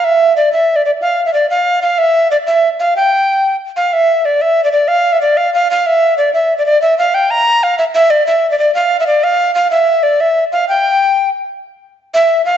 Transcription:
0.04 E5
0.37 D5
0.53 E5
0.76 D5
0.85 D5
1.01 F5
1.26 E5
1.34 D5
1.50 F5
1.82 F5
1.98 E5
2.31 D5
2.47 E5
2.80 F5
2.96 G5
3.77 F5
3.93 E5
4.25 D5
4.42 E5
4.64 D5
4.72 D5
4.88 F5
5.13 E5
5.21 D5
5.37 F5
5.54 F5
5.71 F5
5.86 E5
6.18 D5
6.34 E5
6.58 D5
6.66 D5
6.82 E5
6.98 F5
7.14 G5
7.31 A#5
7.63 F5
7.78 E5
7.95 E5
8.10 D5
8.27 E5
8.51 D5
8.59 D5
8.75 F5
9.00 E5
9.07 D5
9.24 F5
9.55 F5
9.71 E5
10.03 D5
10.21 E5
10.52 F5
10.69 G5
12.14 E5
12.45 F5

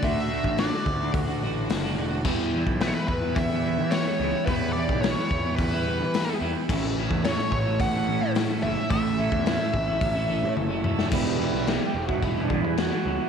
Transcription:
Already playing: D4 A4 F#5
0.02 D2 D3 A3 D4 F#4 E5 C#6, kick, open hi-hat
0.29 D3 A3 D4 F#4
0.44 A1, kick
0.57 D3 A3 D4 F#4 D5, snare, open hi-hat
0.72 A3 D4 F#4
0.86 D2, muted clean electric guitar stroke, kick
0.99 A3 D4 F#4
1.14 D2, kick, open hi-hat
1.27 A3 D4 F#4
1.41 A1 D3 A3 D4 F#4
1.70 F#1, snare, open hi-hat
1.84 A3 D4 F#4
1.96 E1 D3 A3 D4 F#4
2.11 A3 D4 F#4
2.24 E2 E3 G3 B3 E4 B4 E5 G5 E6, kick, crash
2.52 E3 G3 B3 E4
2.66 B1, kick
2.80 E3 G3 B3 E4 B4, snare, open hi-hat
2.88 C#5
2.94 G3 B3 E4 B4
3.08 E2 B4, muted clean electric guitar stroke, kick
3.22 G3 B3 E4
3.35 E2 E5, kick, open hi-hat
3.50 G3 B3 E4
3.63 E3 G3 B3 E4
3.78 E3
3.91 C#5, snare, open hi-hat
4.05 G3 B3 E4
4.20 C#2 E3 G3 B3 E4
4.32 G3 B3 E4
4.46 E2 E3 G3 B3 E4 B4 B5, kick, open hi-hat
4.73 E3 G3 B3 D5
4.77 E4
4.89 B1, kick
5.01 E3 G3 B3 E4 C#5, snare, open hi-hat
5.17 G3 B3 E4
5.31 E2, muted clean electric guitar stroke, kick
5.44 G3 B3 E4
5.56 E2 B4, kick, open hi-hat
5.71 G3 B3 E4
5.85 E3 G3 B3 E4
6.00 E3
6.14 snare, open hi-hat
6.26 G3 B3 E4
6.40 E2 E3 G3 B3 E4
6.55 G3 B3 E4
6.69 A1 A2 E3 A3 C#4 E4 C#5 A5 E6, kick, crash
6.97 E3 A3 C#4 E4
7.10 E2, kick
7.24 A2 E3 A3 C#4 E4 C#5, snare, open hi-hat
7.38 A3 C#4 E4
7.52 A1 C#5, muted clean electric guitar stroke, kick
7.65 A3 C#4 E4
7.80 A1 F#5, kick, open hi-hat
7.93 A3 C#4 E4
8.07 E3 A3 C#4 E4
8.21 A2
8.35 snare, open hi-hat
8.49 A3 C#4 E4
8.62 F#1 E3 A3 C#4 E4 E5
8.75 A3 C#4 E4
8.90 A1 A2 E3 A3 C#4 E4 E5, kick, open hi-hat
9.17 E3 A3 C#4 E4
9.32 E2, kick
9.45 A2 E3 A3 C#4 E4, snare, open hi-hat
9.59 A3 C#4 E4
9.74 A1, muted clean electric guitar stroke, kick
9.86 A3 C#4 E4
10.01 A1, kick, open hi-hat
10.14 A3 C#4 E4
10.28 E3 A3 C#4 E4
10.43 A2
10.57 F#1, high tom
10.69 A3 C#4 E4
10.83 E1 E3 A3 C#4 E4, mid tom
10.96 A3 C#4 E4, snare
11.11 E1 E3 G3 B3 E4, kick, crash
11.38 E3 G3 B3 E4
11.53 B1, snare
11.66 E3 G3 B3 E4, snare, crash
11.80 G3 B3 E4
11.87 G4
11.94 E1, muted clean electric guitar stroke
12.06 B3 E4 F#4, kick
12.11 G3
12.22 E1 E4, kick, crash
12.36 G3 B3 E4
12.43 D4
12.49 E3 G3 B3 E4, kick
12.61 E2 E4
12.77 F#4, snare, crash
12.91 G3 B3 E4
13.05 C#2 E3 G3 B3 E4
13.19 G3 B3 E4

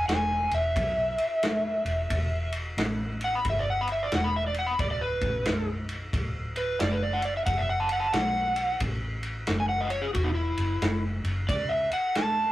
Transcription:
0.08 E1 G#5, snare, ride
0.51 E1 E5, ride
0.76 B1, kick, ride
1.18 ride
1.43 snare, ride
1.85 E1, ride
2.10 E1, kick, ride
2.52 ride
2.77 A1, snare, ride
3.21 F#5, ride
3.35 B5
3.45 G1, kick, ride
3.50 E5
3.59 D5
3.70 F#5
3.81 B5
3.87 ride
3.92 E5
4.03 D5
4.12 E1 F#5, snare, ride
4.24 B5
4.36 E5
4.47 D5
4.54 ride
4.59 F#5
4.67 B5
4.79 D1 D5, kick, ride
4.91 D5
5.01 B4
5.21 A1, kick, ride
5.46 B0, snare, ride
5.89 ride
6.13 D1, kick, ride
6.56 B4, ride
6.79 F#1 D5, snare, ride
6.92 B4
7.03 D5
7.13 F#5
7.22 D5, ride
7.37 E5
7.46 F#1 F#5, kick, ride
7.58 E5
7.69 F#5
7.80 A5
7.89 F#5, ride
8.00 A5
8.13 B1 F#5, snare, ride
8.56 ride
8.80 A1, kick, ride
9.23 ride
9.47 F#1, snare, ride
9.60 G#5
9.69 F#5
9.81 D#5
9.90 C#5, ride
10.02 G#4
10.14 E1 F#4, kick, ride
10.24 D#4
10.35 E4
10.57 F#1, ride
10.82 F#1, snare, ride
11.24 F#1, ride
11.49 C#2 D5, kick, ride
11.69 E5
11.92 F#5, ride
12.15 A5, snare, ride

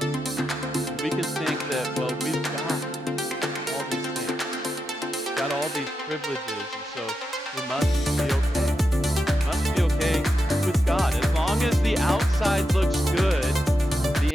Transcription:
Already playing: D3 C4
0.01 D2 D3 C4 F4 A4 F5, closed hi-hat, riser
0.14 C4, closed hi-hat
0.26 C4, open hi-hat
0.38 D3 C4 F4 A4, clap, closed hi-hat
0.50 A4, clap, closed hi-hat
0.63 C4, closed hi-hat
0.74 D3 C4 F4 A4, open hi-hat
0.87 C4, closed hi-hat
0.99 A4, closed hi-hat
1.12 D3 C4 F4 A4, closed hi-hat
1.23 C4, open hi-hat
1.36 G4, closed hi-hat
1.47 D3 C4 F4 A4, clap, closed hi-hat
1.60 C4, finger snap, closed hi-hat
1.72 C4, open hi-hat
1.85 A4, closed hi-hat
1.96 D3 C4 F4 A4, closed hi-hat
2.09 C4, closed hi-hat
2.21 C4, open hi-hat
2.33 D3 C4 F4 A4 A#4, closed hi-hat
2.45 C4, finger snap, clap, closed hi-hat
2.58 A4, closed hi-hat
2.69 D3 C4 F4 A4, clap, open hi-hat
2.82 C4, closed hi-hat
2.94 closed hi-hat
3.07 D3 C4 F4 A4, closed hi-hat
3.18 G4, open hi-hat
3.31 C4, finger snap, closed hi-hat
3.43 D3 C4 F4 A4, clap, closed hi-hat
3.55 C4, finger snap, closed hi-hat
3.67 A#4, open hi-hat
3.80 C4, closed hi-hat
3.91 D3 C4 F4 A4, closed hi-hat
4.04 C4, closed hi-hat
4.16 C4, open hi-hat
4.28 D3 C4 F4 A4, clap, closed hi-hat
4.40 A4, clap, closed hi-hat
4.53 C4, closed hi-hat
4.65 D3 C4 F4 A4, open hi-hat
4.77 C4, closed hi-hat
4.89 A4, closed hi-hat
5.02 D3 C4 F4 A4, closed hi-hat
5.13 C4, open hi-hat
5.26 G4, closed hi-hat
5.38 D3 C4 F4 A4, clap, closed hi-hat
5.51 C4, finger snap, closed hi-hat
5.62 C4, open hi-hat
5.75 A4, closed hi-hat
5.87 C4
5.99 C4
6.11 C4
6.24 A#4
6.35 C4
6.48 A4
6.60 C4
6.73 C4
6.97 C4
7.09 A#4
7.21 C4
7.33 C5
7.46 C4
7.57 D5
7.70 C4
7.81 D3 A3 C4 D4 F4 A4 D5 E5, kick, closed hi-hat, crash, shaker
7.94 D4, closed hi-hat, shaker
8.06 D2 D4, open hi-hat, shaker
8.19 D3 C4 D4 F4 A4 D5, clap, closed hi-hat, shaker
8.30 A4, kick, snare, clap, closed hi-hat, shaker
8.43 D4, snare, closed hi-hat, shaker
8.55 D2 D3 C4 D4 F4 A4 D5, open hi-hat, shaker
8.68 D4, closed hi-hat, shaker
8.79 A4, kick, closed hi-hat, shaker
8.92 D3 C4 D4 F4 A4 D5, closed hi-hat, shaker
9.04 D2 D4, open hi-hat, shaker
9.16 G4, closed hi-hat, shaker
9.27 D3 C4 D4 F4 A4 D5, kick, snare, clap, closed hi-hat, shaker
9.41 D4, finger snap, closed hi-hat, shaker
9.52 D2 D4, open hi-hat, shaker
9.65 A4, closed hi-hat, shaker
9.77 D3 C4 D4 F4 A4 D5, kick, closed hi-hat, shaker
9.89 D4, snare, closed hi-hat, shaker
10.01 C2 D4, open hi-hat, shaker
10.14 D3 C4 D4 F4 A4 A#4 D5, closed hi-hat, shaker
10.26 D4, finger snap, kick, snare, clap, closed hi-hat, shaker
10.38 A4, closed hi-hat, shaker
10.50 G2 D3 C4 D4 F4 A4 D5, clap, open hi-hat, shaker
10.63 D4, closed hi-hat, shaker
10.74 kick, closed hi-hat, shaker
10.87 D3 C4 D4 F4 A4 D5, closed hi-hat, shaker
10.99 D2 G4, kick, open hi-hat, shaker
11.12 D4, finger snap, closed hi-hat, shaker
11.23 D3 C4 D4 F4 A4 D5, kick, snare, clap, closed hi-hat, shaker
11.35 D4, finger snap, closed hi-hat, shaker
11.47 D2 A#4, open hi-hat, shaker
11.60 D4, closed hi-hat, shaker
11.72 D3 C4 D4 F4 A4 C5 D5, kick, closed hi-hat, shaker
11.85 D4, closed hi-hat, shaker
11.96 D2 D4, open hi-hat, shaker
12.09 D3 C4 D4 F4 A4 D5, clap, closed hi-hat, shaker
12.21 C5, kick, snare, clap, closed hi-hat, shaker
12.33 D4, snare, closed hi-hat, shaker
12.44 D2 D3 C4 D4 F4 A4 D5, open hi-hat, shaker
12.58 D4, closed hi-hat, shaker
12.69 C5, kick, closed hi-hat, shaker
12.82 D3 C4 D4 F4 A4 D5, closed hi-hat, shaker
12.94 D2 D4, open hi-hat, shaker
13.06 A4, closed hi-hat, shaker
13.18 D3 C4 D4 F4 A4 D5, kick, snare, clap, closed hi-hat, shaker
13.31 D4, finger snap, closed hi-hat, shaker
13.42 D2 D4, open hi-hat, shaker
13.55 C5, closed hi-hat, shaker
13.66 D3 C4 D4 F4 A4 D5, kick, closed hi-hat, shaker
13.79 D4, snare, closed hi-hat, shaker
13.91 C2 D4, open hi-hat, shaker
14.04 D3 C4 D4 F4 A4 D5, closed hi-hat, shaker
14.16 D4, finger snap, kick, snare, clap, closed hi-hat, shaker
14.27 shaker

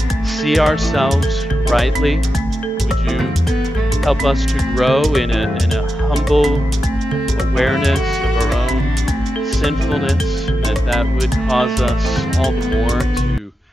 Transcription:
Already playing: B3
0.10 A1 A3, kick, closed hi-hat, shaker
0.28 shaker
0.39 A4
0.55 A1, closed hi-hat, djembe bass, shaker
0.66 E3, kick, cross-stick, closed hi-hat, low conga, shaker
0.81 A3 C4 E4 A4, djembe tone, shaker
0.85 C5
0.94 G3, djembe bass
1.11 E2, closed hi-hat, shaker
1.22 A4, kick, closed hi-hat, shaker
1.40 shaker
1.50 A1 A4, low conga
1.66 A3 C4 D4 E4 A4, closed hi-hat, djembe tone, shaker
1.70 C5
1.78 kick, cross-stick, closed hi-hat, shaker
1.95 A1 C4, closed hi-hat, djembe slap, shaker
2.07 djembe tone
2.23 closed hi-hat, djembe slap, shaker
2.35 A1 A3, kick, closed hi-hat, low conga, shaker
2.53 shaker
2.63 A4
2.79 A1, closed hi-hat, djembe bass, shaker
2.91 E3, kick, cross-stick, closed hi-hat, shaker
3.07 A3 C4 E4 A4 C5, shaker
3.19 G3 C4, low conga, djembe bass
3.35 E2, closed hi-hat, djembe slap, shaker
3.47 B3 A4, kick, closed hi-hat, shaker
3.65 djembe slap, shaker
3.75 A1 A3 A4, djembe tone
3.92 D4, closed hi-hat, djembe bass, shaker
4.03 kick, cross-stick, closed hi-hat, low conga, shaker
4.20 A1 C4, closed hi-hat, djembe tone, shaker
4.31 C4, djembe tone
4.48 closed hi-hat, djembe slap, shaker
4.59 A1 A3, kick, closed hi-hat, shaker
4.77 shaker
4.87 A4, low conga
5.04 A1, closed hi-hat, djembe bass, shaker
5.15 E3, kick, cross-stick, closed hi-hat, shaker
5.30 A3 C4 E4 A4 C5, djembe tone, shaker
5.43 G3, djembe bass
5.60 E2, closed hi-hat, shaker
5.71 A4, kick, closed hi-hat, low conga, shaker
5.89 shaker
5.99 A1 A4
6.14 A3 C4 D4 E4 A4, closed hi-hat, djembe tone, shaker
6.19 C5
6.27 kick, cross-stick, closed hi-hat, shaker
6.44 A1 C4, closed hi-hat, djembe slap, shaker
6.55 djembe tone, low conga
6.72 closed hi-hat, djembe slap, shaker
6.83 A1 A3 C4, kick, closed hi-hat, shaker
7.01 shaker
7.11 A4, low conga
7.28 A1, closed hi-hat, djembe bass, shaker
7.39 E3, kick, cross-stick, closed hi-hat, shaker
7.55 A3 C4 E4 A4 C5, shaker
7.67 G3 E4, djembe bass
7.84 E2, closed hi-hat, djembe slap, shaker
7.95 F#4 A4, kick, closed hi-hat, low conga, shaker
8.13 djembe slap, shaker
8.23 A1 A4, djembe tone
8.40 D4, closed hi-hat, djembe bass, shaker
8.50 E4, kick, cross-stick, closed hi-hat, shaker
8.68 A1 C4, closed hi-hat, djembe tone, shaker
8.74 E4
8.78 D4, djembe tone, low conga
8.97 closed hi-hat, djembe slap, shaker
9.07 A1 A3 C4, kick, closed hi-hat, shaker
9.26 shaker
9.36 A4
9.53 A1, closed hi-hat, djembe bass, shaker
9.64 E3, kick, cross-stick, closed hi-hat, low conga, shaker
9.79 A3 C4 E4 A4 C5, djembe tone, shaker
9.91 G3, djembe bass
10.09 E2, closed hi-hat, shaker
10.20 A4, kick, closed hi-hat, shaker
10.37 shaker
10.48 A1 A4, low conga
10.63 A3 C4 D4 E4 A4 C5, closed hi-hat, djembe tone, shaker
10.76 kick, cross-stick, closed hi-hat, shaker
10.92 A1 C4, closed hi-hat, djembe slap, shaker
11.03 djembe tone
11.20 closed hi-hat, djembe slap, shaker
11.32 A1 A3, kick, closed hi-hat, low conga, shaker
11.50 shaker
11.60 A4
11.77 A1, closed hi-hat, djembe bass, shaker
11.88 E3, kick, cross-stick, closed hi-hat, shaker
12.04 A3 C4 E4 A4 C5, shaker
12.16 G3 C4, low conga, djembe bass
12.33 E2, closed hi-hat, djembe slap, shaker
12.44 B3 A4, kick, closed hi-hat, shaker
12.61 djembe slap, shaker
12.72 A1 A4, djembe tone
12.89 D4, closed hi-hat, djembe bass, shaker
13.00 kick, cross-stick, closed hi-hat, low conga, shaker
13.16 A1 C3, closed hi-hat, djembe tone, shaker
13.29 djembe tone

